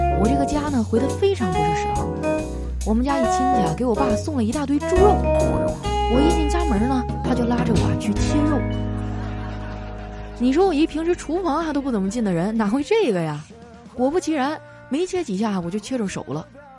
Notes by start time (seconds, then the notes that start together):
Already playing: C#2 F4 F5
0.10 D#3 F#3 G#3 C#4 A#4
0.25 closed hi-hat
0.39 F#2
0.52 G2, open hi-hat
0.67 F#2, open hi-hat
0.95 D#3 G#3 C#4 F#4 B4
1.09 closed hi-hat
1.37 F#4 F#5, open hi-hat
1.52 C#2 G#4 G#5, open hi-hat
1.95 E2 D#3 G#3 C#4 F#4 B4, closed hi-hat
2.22 D#4 D#5, open hi-hat
2.38 B1, open hi-hat
2.81 closed hi-hat
3.08 E4 E5, muted upright bass stroke, open hi-hat
3.23 C#2 F#4 F#5, open hi-hat
3.52 D#3 G#3 C#4 F#4 B4
3.66 closed hi-hat
3.94 D#3 G#3 C#4 D#4 F#4 G#4 D#5, open hi-hat
4.10 F#2, open hi-hat
4.52 E2, closed hi-hat
4.80 E4 E5, open hi-hat
4.96 C#2 F#3 B3 E4 F#4 A#4 D#5 F#5, open hi-hat
5.24 D#4 D#5
5.40 C#3 F#3 B3 E4 A#4, closed hi-hat
5.54 G#2
5.68 C#3, open hi-hat
5.83 B1 G#4 G#5, open hi-hat
6.14 C#3 F#3 B3 E4 A#4
6.30 closed hi-hat
6.60 open hi-hat
6.76 C#2, mid tom
7.09 mid tom
7.24 F#3 B3 E4 A#4 D#5, high tom
7.58 high tom
7.63 G#2
7.69 G#3
7.74 G#1 B3, kick, snare
7.82 D#4
7.88 D#5
8.04 G#2
8.10 G#3
8.16 G#1 B3, kick, crash
8.23 D#4 F#5
8.29 D#5 B5
8.41 D#6
8.50 G#6
8.60 C#7
8.71 F#7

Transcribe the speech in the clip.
我这个家呢回的非常不是时候。我们家一亲戚啊，给我爸送了一大堆猪肉。我一进家门呢，他就拉着我去切肉。你说我一平时厨房还都不怎么进的人，哪会这个呀？果不其然，没切几下我就切着手了，